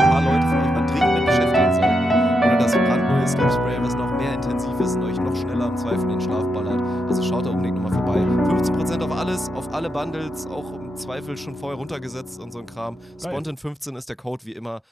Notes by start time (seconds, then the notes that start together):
0.00 E2 G5
0.28 B3
0.52 C#4
0.76 B3
1.01 G3 F#5
1.27 B2 D5
1.54 F#2 E5
1.82 A#3 F#5
2.10 B3 E5
2.42 A#3 D5
2.73 F#3 C#5
3.08 C#3
3.39 B1 B4
3.78 B3
4.12 C#4
4.46 B3
4.80 F#3
5.18 F#2
5.54 B3
5.91 F#3
6.29 F#2
6.70 B3
7.10 F#3
7.52 F#2
7.92 B1
8.04 F#2
8.15 F#3
8.27 B3
8.38 D4
8.51 F#4